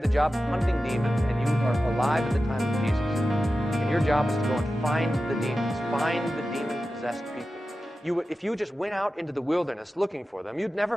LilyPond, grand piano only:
\new Staff \with { instrumentName = "Grand piano" } { \time 4/4 \key bes \minor \tempo 4 = 106 aes16 r16 bes16 des'16 f'16 r16 aes16 bes16 aes16 r16 bes16 des'16 f'16 r16 aes16 bes16 | aes16 r16 bes16 c'16 ees'16 r16 aes16 bes16 aes16 r16 bes16 c'16 ees'16 r16 aes16 bes16 | aes16 r16 bes16 des'16 f'16 r16 aes16 bes16 aes16 r16 bes16 des'16 f'16 r16 aes16 bes16 | bes16 r16 des'16 ees'16 ges'16 r16 bes16 des'16 bes16 r16 des''16 des''16 des'16 bes16 bes'16 bes16 | }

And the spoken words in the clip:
the job of hunting demons and you are alive at the time of Jesus. And your job is to go and find the demons, find the demon possessed people. You would, if you just went out into the wilderness looking for them, you'd never